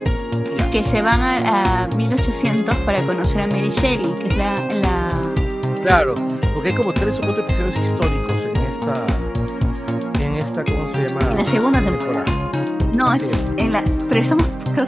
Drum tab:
HH |xxxxxxxxxxxxxxxx|xxxxxxxxxxxxxxxx|xxxxxxxxxxxxxxxx|xxxxxxxxxxxxxxxx|
TB |xxxxxxxxxxxxx-xx|xxxxxxxxxxxxx-xx|xxxxxxxxxxxxx-xx|xxxxxxxxxxxxx-xx|
SD |---oo-------o---|----o-------o---|---oo-------o---|----o-------o---|
BD |o---o-o-o---o---|o---o---o---o---|o---o-o-o---o---|o---o---o---o---|

HH |xxxxxxxxxxxxxxxx|xxxxxxxxxxxxxxxx|xxxxxxxxxxxxxxxx|
TB |xxxxxxxxxxxxx-xx|xxxxxxxxxxxxx-xx|xxxxxxxxxxxxxxxx|
SD |---oo-------o---|----o-------o---|---oo-------o---|
BD |o---o-o-o---o---|o---o---o---o---|o---o-o-o---o---|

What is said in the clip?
Ya. Que se van a, 1800 para conocer a Mary Shelley, que es la, la... Claro, porque hay como tres o cuatro episodios históricos en esta... En esta, ¿cómo se llama? En la segunda temporada. No, es, en la, pero estamos, creo